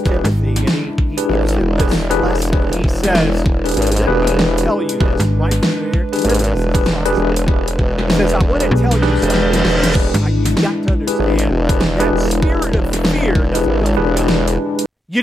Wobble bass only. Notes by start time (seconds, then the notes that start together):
0.06 E1
1.29 G#1
1.60 E1
2.22 E1
2.84 E1
3.46 E1
3.77 G#1
4.08 E1
5.01 E1
6.24 G#1
6.55 E1
7.17 E1
7.79 E1
8.41 E1
9.22 E1
9.64 E1
9.95 E1
11.19 G#1
11.50 E1
12.12 E1
12.73 E1
13.35 E1
13.66 G#1
13.97 E1